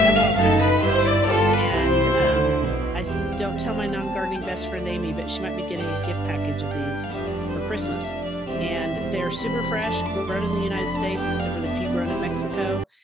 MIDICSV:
0, 0, Header, 1, 8, 480
1, 0, Start_track
1, 0, Key_signature, 0, "major"
1, 0, Tempo, 450789
1, 395, Time_signature, 3, 2, 24, 8
1, 13670, End_track
2, 0, Start_track
2, 0, Title_t, "Violin"
2, 0, Program_c, 0, 40
2, 0, Note_on_c, 0, 76, 125
2, 168, Note_on_c, 0, 77, 102
2, 184, Note_off_c, 0, 76, 0
2, 401, Note_off_c, 0, 77, 0
2, 432, Note_on_c, 0, 69, 100
2, 645, Note_off_c, 0, 69, 0
2, 652, Note_on_c, 0, 71, 91
2, 878, Note_off_c, 0, 71, 0
2, 908, Note_on_c, 0, 72, 112
2, 1146, Note_on_c, 0, 74, 95
2, 1162, Note_off_c, 0, 72, 0
2, 1370, Note_off_c, 0, 74, 0
2, 1388, Note_on_c, 0, 69, 119
2, 1629, Note_on_c, 0, 71, 86
2, 1645, Note_off_c, 0, 69, 0
2, 1855, Note_off_c, 0, 71, 0
2, 1861, Note_on_c, 0, 72, 96
2, 2801, Note_off_c, 0, 72, 0
2, 3289, Note_on_c, 0, 79, 59
2, 3537, Note_on_c, 0, 77, 57
2, 3553, Note_off_c, 0, 79, 0
2, 3788, Note_on_c, 0, 76, 57
2, 3804, Note_off_c, 0, 77, 0
2, 3908, Note_on_c, 0, 77, 48
2, 3924, Note_off_c, 0, 76, 0
2, 4137, Note_on_c, 0, 79, 54
2, 4153, Note_off_c, 0, 77, 0
2, 4240, Note_off_c, 0, 79, 0
2, 4246, Note_on_c, 0, 81, 69
2, 4632, Note_on_c, 0, 79, 48
2, 4648, Note_off_c, 0, 81, 0
2, 4724, Note_off_c, 0, 79, 0
2, 4730, Note_on_c, 0, 77, 58
2, 4850, Note_off_c, 0, 77, 0
2, 4857, Note_on_c, 0, 76, 47
2, 5105, Note_on_c, 0, 74, 50
2, 5121, Note_off_c, 0, 76, 0
2, 5207, Note_on_c, 0, 72, 56
2, 5223, Note_off_c, 0, 74, 0
2, 5352, Note_on_c, 0, 74, 47
2, 5368, Note_off_c, 0, 72, 0
2, 5463, Note_off_c, 0, 74, 0
2, 5467, Note_on_c, 0, 77, 57
2, 5698, Note_on_c, 0, 76, 68
2, 5714, Note_off_c, 0, 77, 0
2, 5943, Note_on_c, 0, 74, 63
2, 5959, Note_off_c, 0, 76, 0
2, 6175, Note_on_c, 0, 79, 73
2, 6191, Note_off_c, 0, 74, 0
2, 6429, Note_on_c, 0, 77, 62
2, 6445, Note_off_c, 0, 79, 0
2, 6653, Note_on_c, 0, 74, 61
2, 6669, Note_off_c, 0, 77, 0
2, 6771, Note_off_c, 0, 74, 0
2, 6784, Note_on_c, 0, 76, 56
2, 7011, Note_off_c, 0, 76, 0
2, 7037, Note_on_c, 0, 77, 55
2, 7146, Note_on_c, 0, 79, 70
2, 7162, Note_off_c, 0, 77, 0
2, 7493, Note_on_c, 0, 77, 56
2, 7509, Note_off_c, 0, 79, 0
2, 7602, Note_on_c, 0, 76, 69
2, 7618, Note_off_c, 0, 77, 0
2, 7739, Note_on_c, 0, 74, 61
2, 7755, Note_off_c, 0, 76, 0
2, 7971, Note_off_c, 0, 74, 0
2, 7976, Note_on_c, 0, 72, 61
2, 8087, Note_off_c, 0, 72, 0
2, 8093, Note_on_c, 0, 71, 66
2, 8205, Note_off_c, 0, 71, 0
2, 8210, Note_on_c, 0, 74, 58
2, 8256, Note_off_c, 0, 74, 0
2, 8322, Note_on_c, 0, 77, 64
2, 8557, Note_on_c, 0, 76, 77
2, 8573, Note_off_c, 0, 77, 0
2, 8772, Note_off_c, 0, 76, 0
2, 8779, Note_on_c, 0, 74, 67
2, 9023, Note_off_c, 0, 74, 0
2, 9045, Note_on_c, 0, 76, 72
2, 9743, Note_off_c, 0, 76, 0
2, 9760, Note_on_c, 0, 84, 63
2, 9985, Note_off_c, 0, 84, 0
2, 9991, Note_on_c, 0, 83, 85
2, 10459, Note_on_c, 0, 81, 75
2, 10475, Note_off_c, 0, 83, 0
2, 10707, Note_on_c, 0, 86, 66
2, 10723, Note_off_c, 0, 81, 0
2, 10944, Note_on_c, 0, 84, 69
2, 10960, Note_off_c, 0, 86, 0
2, 11411, Note_off_c, 0, 84, 0
2, 11417, Note_on_c, 0, 83, 78
2, 11662, Note_on_c, 0, 81, 65
2, 11678, Note_off_c, 0, 83, 0
2, 11888, Note_off_c, 0, 81, 0
2, 11895, Note_on_c, 0, 79, 79
2, 12134, Note_on_c, 0, 77, 64
2, 12150, Note_off_c, 0, 79, 0
2, 12379, Note_off_c, 0, 77, 0
2, 12387, Note_on_c, 0, 76, 74
2, 12616, Note_on_c, 0, 74, 63
2, 12632, Note_off_c, 0, 76, 0
2, 12847, Note_off_c, 0, 74, 0
2, 12853, Note_on_c, 0, 72, 66
2, 13095, Note_on_c, 0, 71, 55
2, 13111, Note_off_c, 0, 72, 0
2, 13227, Note_on_c, 0, 72, 57
2, 13243, Note_off_c, 0, 71, 0
2, 13349, Note_on_c, 0, 74, 67
2, 13365, Note_off_c, 0, 72, 0
2, 13670, Note_off_c, 0, 74, 0
2, 13670, End_track
3, 0, Start_track
3, 0, Title_t, "Violin section"
3, 0, Program_c, 1, 48
3, 161, Note_on_c, 1, 89, 103
3, 246, Note_off_c, 1, 89, 0
3, 387, Note_on_c, 1, 81, 123
3, 625, Note_off_c, 1, 81, 0
3, 632, Note_on_c, 1, 83, 110
3, 855, Note_on_c, 1, 84, 127
3, 872, Note_off_c, 1, 83, 0
3, 1097, Note_on_c, 1, 86, 106
3, 1104, Note_off_c, 1, 84, 0
3, 1335, Note_on_c, 1, 81, 121
3, 1341, Note_off_c, 1, 86, 0
3, 1583, Note_on_c, 1, 83, 95
3, 1586, Note_off_c, 1, 81, 0
3, 1823, Note_on_c, 1, 84, 111
3, 1831, Note_off_c, 1, 83, 0
3, 2801, Note_off_c, 1, 84, 0
3, 3286, Note_on_c, 1, 72, 41
3, 4689, Note_off_c, 1, 72, 0
3, 4731, Note_on_c, 1, 69, 45
3, 6140, Note_off_c, 1, 69, 0
3, 6184, Note_on_c, 1, 71, 49
3, 9002, Note_off_c, 1, 71, 0
3, 9038, Note_on_c, 1, 72, 49
3, 9254, Note_off_c, 1, 72, 0
3, 9267, Note_on_c, 1, 72, 43
3, 9501, Note_off_c, 1, 72, 0
3, 9513, Note_on_c, 1, 72, 45
3, 9737, Note_off_c, 1, 72, 0
3, 9749, Note_on_c, 1, 72, 45
3, 9981, Note_off_c, 1, 72, 0
3, 9993, Note_on_c, 1, 72, 49
3, 10209, Note_off_c, 1, 72, 0
3, 10222, Note_on_c, 1, 72, 44
3, 10448, Note_on_c, 1, 69, 50
3, 10461, Note_off_c, 1, 72, 0
3, 10693, Note_off_c, 1, 69, 0
3, 10712, Note_on_c, 1, 69, 42
3, 10932, Note_off_c, 1, 69, 0
3, 10945, Note_on_c, 1, 69, 45
3, 11174, Note_off_c, 1, 69, 0
3, 11186, Note_on_c, 1, 69, 43
3, 11406, Note_off_c, 1, 69, 0
3, 11419, Note_on_c, 1, 69, 53
3, 11630, Note_off_c, 1, 69, 0
3, 11643, Note_on_c, 1, 69, 42
3, 11888, Note_off_c, 1, 69, 0
3, 11903, Note_on_c, 1, 67, 53
3, 12134, Note_off_c, 1, 67, 0
3, 12147, Note_on_c, 1, 67, 45
3, 12380, Note_off_c, 1, 67, 0
3, 12392, Note_on_c, 1, 67, 45
3, 12613, Note_off_c, 1, 67, 0
3, 12626, Note_on_c, 1, 67, 41
3, 12845, Note_off_c, 1, 67, 0
3, 12858, Note_on_c, 1, 67, 48
3, 13099, Note_off_c, 1, 67, 0
3, 13112, Note_on_c, 1, 67, 37
3, 13335, Note_off_c, 1, 67, 0
3, 13348, Note_on_c, 1, 67, 47
3, 13586, Note_off_c, 1, 67, 0
3, 13599, Note_on_c, 1, 67, 38
3, 13670, Note_off_c, 1, 67, 0
3, 13670, End_track
4, 0, Start_track
4, 0, Title_t, "Violin section"
4, 0, Program_c, 2, 48
4, 0, Note_on_c, 2, 76, 109
4, 149, Note_off_c, 2, 76, 0
4, 170, Note_on_c, 2, 77, 94
4, 402, Note_off_c, 2, 77, 0
4, 406, Note_on_c, 2, 69, 106
4, 635, Note_on_c, 2, 71, 94
4, 640, Note_off_c, 2, 69, 0
4, 869, Note_off_c, 2, 71, 0
4, 869, Note_on_c, 2, 72, 95
4, 1104, Note_on_c, 2, 74, 93
4, 1111, Note_off_c, 2, 72, 0
4, 1341, Note_on_c, 2, 69, 94
4, 1349, Note_off_c, 2, 74, 0
4, 1584, Note_on_c, 2, 71, 82
4, 1589, Note_off_c, 2, 69, 0
4, 1827, Note_off_c, 2, 71, 0
4, 1830, Note_on_c, 2, 72, 104
4, 2805, Note_off_c, 2, 72, 0
4, 3276, Note_on_c, 2, 60, 49
4, 4684, Note_off_c, 2, 60, 0
4, 4736, Note_on_c, 2, 62, 46
4, 7563, Note_off_c, 2, 62, 0
4, 7602, Note_on_c, 2, 62, 49
4, 9008, Note_off_c, 2, 62, 0
4, 9039, Note_on_c, 2, 60, 49
4, 9256, Note_off_c, 2, 60, 0
4, 9269, Note_on_c, 2, 60, 47
4, 9490, Note_off_c, 2, 60, 0
4, 9503, Note_on_c, 2, 60, 46
4, 9738, Note_off_c, 2, 60, 0
4, 9751, Note_on_c, 2, 60, 38
4, 9981, Note_off_c, 2, 60, 0
4, 9994, Note_on_c, 2, 60, 42
4, 10228, Note_off_c, 2, 60, 0
4, 10241, Note_on_c, 2, 60, 39
4, 10470, Note_off_c, 2, 60, 0
4, 10473, Note_on_c, 2, 62, 54
4, 10695, Note_off_c, 2, 62, 0
4, 10707, Note_on_c, 2, 62, 45
4, 10921, Note_off_c, 2, 62, 0
4, 10934, Note_on_c, 2, 62, 44
4, 11162, Note_off_c, 2, 62, 0
4, 11174, Note_on_c, 2, 62, 36
4, 11403, Note_off_c, 2, 62, 0
4, 11416, Note_on_c, 2, 62, 48
4, 11646, Note_off_c, 2, 62, 0
4, 11659, Note_on_c, 2, 62, 40
4, 11896, Note_off_c, 2, 62, 0
4, 11909, Note_on_c, 2, 62, 48
4, 12134, Note_off_c, 2, 62, 0
4, 12146, Note_on_c, 2, 62, 42
4, 12373, Note_off_c, 2, 62, 0
4, 12385, Note_on_c, 2, 62, 42
4, 12610, Note_off_c, 2, 62, 0
4, 12623, Note_on_c, 2, 62, 39
4, 12860, Note_off_c, 2, 62, 0
4, 12867, Note_on_c, 2, 64, 47
4, 13090, Note_off_c, 2, 64, 0
4, 13102, Note_on_c, 2, 64, 37
4, 13344, Note_off_c, 2, 64, 0
4, 13355, Note_on_c, 2, 62, 49
4, 13587, Note_off_c, 2, 62, 0
4, 13600, Note_on_c, 2, 62, 36
4, 13670, Note_off_c, 2, 62, 0
4, 13670, End_track
5, 0, Start_track
5, 0, Title_t, "Harpsichord"
5, 0, Program_c, 3, 6
5, 0, Note_on_c, 3, 43, 71
5, 0, Note_on_c, 3, 62, 64
5, 0, Note_on_c, 3, 69, 66
5, 341, Note_off_c, 3, 62, 0
5, 349, Note_off_c, 3, 69, 0
5, 356, Note_on_c, 3, 60, 66
5, 357, Note_off_c, 3, 43, 0
5, 371, Note_on_c, 3, 63, 64
5, 390, Note_on_c, 3, 69, 59
5, 404, Note_on_c, 3, 42, 70
5, 820, Note_off_c, 3, 60, 0
5, 833, Note_on_c, 3, 60, 59
5, 835, Note_off_c, 3, 42, 0
5, 847, Note_off_c, 3, 63, 0
5, 854, Note_on_c, 3, 64, 61
5, 857, Note_off_c, 3, 69, 0
5, 864, Note_on_c, 3, 67, 57
5, 885, Note_on_c, 3, 43, 71
5, 1315, Note_on_c, 3, 62, 59
5, 1317, Note_off_c, 3, 43, 0
5, 1319, Note_off_c, 3, 60, 0
5, 1329, Note_off_c, 3, 64, 0
5, 1332, Note_on_c, 3, 65, 63
5, 1335, Note_off_c, 3, 67, 0
5, 1348, Note_on_c, 3, 67, 64
5, 1363, Note_on_c, 3, 43, 69
5, 1795, Note_on_c, 3, 60, 64
5, 1800, Note_off_c, 3, 43, 0
5, 1803, Note_off_c, 3, 62, 0
5, 1812, Note_off_c, 3, 65, 0
5, 1813, Note_on_c, 3, 64, 61
5, 1820, Note_off_c, 3, 67, 0
5, 1831, Note_on_c, 3, 67, 59
5, 1845, Note_on_c, 3, 48, 65
5, 2284, Note_off_c, 3, 48, 0
5, 2328, Note_on_c, 3, 50, 65
5, 2768, Note_off_c, 3, 50, 0
5, 2816, Note_on_c, 3, 47, 66
5, 3229, Note_off_c, 3, 60, 0
5, 3238, Note_off_c, 3, 64, 0
5, 3247, Note_off_c, 3, 67, 0
5, 3254, Note_off_c, 3, 47, 0
5, 3257, Note_on_c, 3, 60, 31
5, 3275, Note_on_c, 3, 64, 30
5, 3288, Note_on_c, 3, 67, 32
5, 3304, Note_on_c, 3, 40, 30
5, 4674, Note_off_c, 3, 60, 0
5, 4683, Note_off_c, 3, 64, 0
5, 4689, Note_off_c, 3, 67, 0
5, 4698, Note_off_c, 3, 40, 0
5, 4699, Note_on_c, 3, 57, 32
5, 4717, Note_on_c, 3, 65, 29
5, 4729, Note_on_c, 3, 69, 33
5, 4745, Note_on_c, 3, 38, 35
5, 6111, Note_off_c, 3, 57, 0
5, 6120, Note_off_c, 3, 65, 0
5, 6125, Note_off_c, 3, 69, 0
5, 6128, Note_on_c, 3, 59, 30
5, 6133, Note_off_c, 3, 38, 0
5, 6143, Note_on_c, 3, 62, 36
5, 6157, Note_on_c, 3, 67, 33
5, 6172, Note_on_c, 3, 43, 36
5, 7541, Note_off_c, 3, 59, 0
5, 7548, Note_off_c, 3, 62, 0
5, 7555, Note_off_c, 3, 67, 0
5, 7559, Note_on_c, 3, 59, 36
5, 7563, Note_off_c, 3, 43, 0
5, 7573, Note_on_c, 3, 62, 37
5, 7590, Note_on_c, 3, 67, 36
5, 7605, Note_on_c, 3, 41, 36
5, 8973, Note_off_c, 3, 59, 0
5, 8980, Note_off_c, 3, 62, 0
5, 8988, Note_off_c, 3, 67, 0
5, 8996, Note_off_c, 3, 41, 0
5, 9012, Note_on_c, 3, 60, 34
5, 9022, Note_on_c, 3, 67, 37
5, 9045, Note_on_c, 3, 40, 38
5, 9428, Note_off_c, 3, 40, 0
5, 9521, Note_on_c, 3, 40, 42
5, 9905, Note_off_c, 3, 40, 0
5, 10003, Note_on_c, 3, 40, 43
5, 10386, Note_off_c, 3, 40, 0
5, 10414, Note_off_c, 3, 60, 0
5, 10420, Note_off_c, 3, 67, 0
5, 10435, Note_on_c, 3, 57, 39
5, 10450, Note_on_c, 3, 62, 38
5, 10467, Note_on_c, 3, 65, 34
5, 10483, Note_on_c, 3, 41, 41
5, 10864, Note_off_c, 3, 41, 0
5, 10957, Note_on_c, 3, 41, 39
5, 11339, Note_off_c, 3, 41, 0
5, 11442, Note_on_c, 3, 41, 43
5, 11822, Note_off_c, 3, 41, 0
5, 11843, Note_off_c, 3, 57, 0
5, 11850, Note_off_c, 3, 62, 0
5, 11859, Note_off_c, 3, 65, 0
5, 11868, Note_on_c, 3, 59, 39
5, 11883, Note_on_c, 3, 62, 34
5, 11901, Note_on_c, 3, 67, 35
5, 11916, Note_on_c, 3, 41, 38
5, 12299, Note_off_c, 3, 41, 0
5, 12392, Note_on_c, 3, 41, 42
5, 12779, Note_off_c, 3, 41, 0
5, 12818, Note_off_c, 3, 59, 0
5, 12826, Note_off_c, 3, 62, 0
5, 12832, Note_on_c, 3, 60, 35
5, 12835, Note_off_c, 3, 67, 0
5, 12846, Note_on_c, 3, 64, 35
5, 12863, Note_on_c, 3, 67, 38
5, 12880, Note_on_c, 3, 40, 40
5, 13268, Note_off_c, 3, 40, 0
5, 13299, Note_off_c, 3, 60, 0
5, 13311, Note_on_c, 3, 60, 38
5, 13326, Note_on_c, 3, 62, 33
5, 13328, Note_off_c, 3, 64, 0
5, 13330, Note_off_c, 3, 67, 0
5, 13343, Note_on_c, 3, 67, 33
5, 13359, Note_on_c, 3, 43, 37
5, 13670, Note_off_c, 3, 43, 0
5, 13670, Note_off_c, 3, 60, 0
5, 13670, Note_off_c, 3, 62, 0
5, 13670, Note_off_c, 3, 67, 0
5, 13670, End_track
6, 0, Start_track
6, 0, Title_t, "Viola section"
6, 0, Program_c, 4, 48
6, 0, Note_on_c, 4, 57, 84
6, 388, Note_off_c, 4, 57, 0
6, 402, Note_on_c, 4, 63, 87
6, 844, Note_off_c, 4, 63, 0
6, 878, Note_on_c, 4, 64, 86
6, 1356, Note_off_c, 4, 64, 0
6, 1360, Note_on_c, 4, 65, 82
6, 1841, Note_off_c, 4, 65, 0
6, 1850, Note_on_c, 4, 64, 82
6, 3060, Note_off_c, 4, 64, 0
6, 3296, Note_on_c, 4, 55, 44
6, 4694, Note_off_c, 4, 55, 0
6, 4731, Note_on_c, 4, 57, 43
6, 6141, Note_off_c, 4, 57, 0
6, 6164, Note_on_c, 4, 55, 47
6, 9024, Note_off_c, 4, 55, 0
6, 9036, Note_on_c, 4, 55, 46
6, 9268, Note_off_c, 4, 55, 0
6, 9281, Note_on_c, 4, 55, 43
6, 9496, Note_off_c, 4, 55, 0
6, 9509, Note_on_c, 4, 55, 45
6, 9733, Note_off_c, 4, 55, 0
6, 9746, Note_on_c, 4, 55, 50
6, 9973, Note_off_c, 4, 55, 0
6, 9986, Note_on_c, 4, 55, 47
6, 10209, Note_off_c, 4, 55, 0
6, 10222, Note_on_c, 4, 55, 38
6, 10461, Note_off_c, 4, 55, 0
6, 10464, Note_on_c, 4, 57, 53
6, 10697, Note_off_c, 4, 57, 0
6, 10710, Note_on_c, 4, 57, 46
6, 10943, Note_off_c, 4, 57, 0
6, 10958, Note_on_c, 4, 57, 48
6, 11180, Note_off_c, 4, 57, 0
6, 11193, Note_on_c, 4, 57, 46
6, 11419, Note_off_c, 4, 57, 0
6, 11432, Note_on_c, 4, 57, 48
6, 11655, Note_off_c, 4, 57, 0
6, 11667, Note_on_c, 4, 57, 39
6, 11900, Note_off_c, 4, 57, 0
6, 11909, Note_on_c, 4, 59, 47
6, 12134, Note_off_c, 4, 59, 0
6, 12147, Note_on_c, 4, 59, 48
6, 12366, Note_off_c, 4, 59, 0
6, 12379, Note_on_c, 4, 59, 42
6, 12603, Note_off_c, 4, 59, 0
6, 12616, Note_on_c, 4, 59, 47
6, 12855, Note_on_c, 4, 60, 44
6, 12856, Note_off_c, 4, 59, 0
6, 13089, Note_off_c, 4, 60, 0
6, 13102, Note_on_c, 4, 60, 39
6, 13333, Note_off_c, 4, 60, 0
6, 13346, Note_on_c, 4, 60, 48
6, 13580, Note_off_c, 4, 60, 0
6, 13593, Note_on_c, 4, 60, 40
6, 13670, Note_off_c, 4, 60, 0
6, 13670, End_track
7, 0, Start_track
7, 0, Title_t, "Cello section"
7, 0, Program_c, 5, 48
7, 0, Note_on_c, 5, 43, 103
7, 389, Note_off_c, 5, 43, 0
7, 401, Note_on_c, 5, 42, 99
7, 844, Note_off_c, 5, 42, 0
7, 876, Note_on_c, 5, 43, 74
7, 1344, Note_off_c, 5, 43, 0
7, 1356, Note_on_c, 5, 43, 88
7, 1829, Note_off_c, 5, 43, 0
7, 1838, Note_on_c, 5, 48, 86
7, 2313, Note_off_c, 5, 48, 0
7, 2327, Note_on_c, 5, 50, 81
7, 2801, Note_off_c, 5, 50, 0
7, 2808, Note_on_c, 5, 47, 88
7, 3292, Note_off_c, 5, 47, 0
7, 3294, Note_on_c, 5, 40, 54
7, 4692, Note_off_c, 5, 40, 0
7, 4729, Note_on_c, 5, 38, 45
7, 6168, Note_off_c, 5, 38, 0
7, 6175, Note_on_c, 5, 43, 47
7, 7578, Note_off_c, 5, 43, 0
7, 7605, Note_on_c, 5, 41, 50
7, 9009, Note_off_c, 5, 41, 0
7, 9039, Note_on_c, 5, 40, 53
7, 9459, Note_off_c, 5, 40, 0
7, 9520, Note_on_c, 5, 40, 53
7, 9939, Note_off_c, 5, 40, 0
7, 9995, Note_on_c, 5, 40, 60
7, 10415, Note_off_c, 5, 40, 0
7, 10472, Note_on_c, 5, 41, 52
7, 10892, Note_off_c, 5, 41, 0
7, 10946, Note_on_c, 5, 41, 57
7, 11368, Note_off_c, 5, 41, 0
7, 11423, Note_on_c, 5, 41, 60
7, 11846, Note_off_c, 5, 41, 0
7, 11902, Note_on_c, 5, 41, 55
7, 12325, Note_off_c, 5, 41, 0
7, 12374, Note_on_c, 5, 41, 47
7, 12804, Note_off_c, 5, 41, 0
7, 12857, Note_on_c, 5, 40, 55
7, 13291, Note_off_c, 5, 40, 0
7, 13342, Note_on_c, 5, 43, 54
7, 13670, Note_off_c, 5, 43, 0
7, 13670, End_track
8, 0, Start_track
8, 0, Title_t, "Double bass section"
8, 0, Program_c, 6, 48
8, 0, Note_on_c, 6, 31, 83
8, 390, Note_off_c, 6, 31, 0
8, 401, Note_on_c, 6, 30, 83
8, 843, Note_off_c, 6, 30, 0
8, 879, Note_on_c, 6, 31, 87
8, 1342, Note_off_c, 6, 31, 0
8, 1355, Note_on_c, 6, 31, 77
8, 1828, Note_off_c, 6, 31, 0
8, 1836, Note_on_c, 6, 36, 78
8, 2313, Note_off_c, 6, 36, 0
8, 2329, Note_on_c, 6, 38, 80
8, 2802, Note_off_c, 6, 38, 0
8, 2813, Note_on_c, 6, 35, 77
8, 3288, Note_on_c, 6, 28, 47
8, 3295, Note_off_c, 6, 35, 0
8, 4690, Note_off_c, 6, 28, 0
8, 4732, Note_on_c, 6, 38, 38
8, 6166, Note_on_c, 6, 31, 47
8, 6170, Note_off_c, 6, 38, 0
8, 7573, Note_off_c, 6, 31, 0
8, 7600, Note_on_c, 6, 29, 42
8, 9007, Note_off_c, 6, 29, 0
8, 9035, Note_on_c, 6, 28, 55
8, 9457, Note_off_c, 6, 28, 0
8, 9512, Note_on_c, 6, 28, 56
8, 9935, Note_off_c, 6, 28, 0
8, 9991, Note_on_c, 6, 28, 50
8, 10413, Note_off_c, 6, 28, 0
8, 10464, Note_on_c, 6, 29, 54
8, 10888, Note_off_c, 6, 29, 0
8, 10946, Note_on_c, 6, 29, 57
8, 11368, Note_off_c, 6, 29, 0
8, 11426, Note_on_c, 6, 29, 51
8, 11847, Note_off_c, 6, 29, 0
8, 11903, Note_on_c, 6, 29, 54
8, 12326, Note_off_c, 6, 29, 0
8, 12379, Note_on_c, 6, 29, 52
8, 12806, Note_off_c, 6, 29, 0
8, 12867, Note_on_c, 6, 28, 46
8, 13296, Note_off_c, 6, 28, 0
8, 13358, Note_on_c, 6, 31, 47
8, 13670, Note_off_c, 6, 31, 0
8, 13670, End_track
0, 0, End_of_file